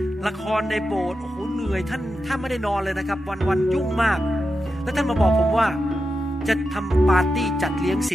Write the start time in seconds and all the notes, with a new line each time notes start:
Already playing: D2 F#4
0.13 G3
0.39 A3 E4
0.64 D4
0.90 B3
1.14 C#4
1.40 D4
1.65 D2 E3 E4
2.15 D4
2.40 E4
2.90 D4
3.16 C#4
3.41 D2 F#4, frame drum
3.67 F#3
3.79 A3
3.91 B3 E4
4.16 A3 D4, frame drum
4.40 F#3
4.66 E3 C#4, frame drum
4.91 F#3 D4
5.16 D2 A3 E4, frame drum
5.53 B3
5.66 C#4 D4
5.91 E4, frame drum
6.41 D4, frame drum
6.66 C#4
6.90 D2 D4 F#4, frame drum
7.41 E4
7.66 C#4 D4, frame drum
7.91 B3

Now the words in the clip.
ละครในโบสถ์โอ้โหเหนื่อย ท่านท่านไม่ได้นอนเลยนะครับ วันวันยุ่งมากแล้วท่านมาบอกผมว่าจะทำปาร์ตี้จัดเลี้ยง